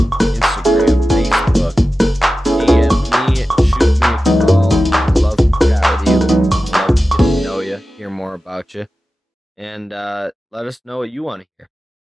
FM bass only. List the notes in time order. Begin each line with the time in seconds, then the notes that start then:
0.20 F#1
0.88 B1
1.10 F#1
1.55 F#1
1.78 F#1
2.00 F#1
2.68 C#2
2.91 F#1
3.58 C#2
3.81 C#2
4.48 F#2
4.71 C#2
5.16 C#2
5.39 C#2
5.61 C#2
6.44 G#1
6.89 C#2
7.19 F#1